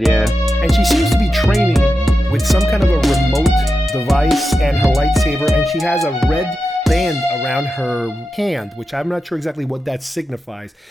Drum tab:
CC |--------------------------------|--------------------------------|--------------------------------|--------------------------------|
HH |x---x---x---x---x---x-------x---|x-----x-----x---x---------x---x-|x---x---x---x---x---x-------x---|x-----x-----x---x---------------|
SD |----------------o---------------|------------------------o-------|----------------o---------------|--------------------------------|
BD |o-----------o-------o-----o-----|o-----o-------o-----o-----------|o-----------o-------o-----o-----|o-----o-------------o-----------|

CC |x-------------------------------|--------------------------------|
HH |xx------------------------------|--------------------------------|
SD |--------------------------------|--------------------------------|
BD |o-------------------------------|--------------------------------|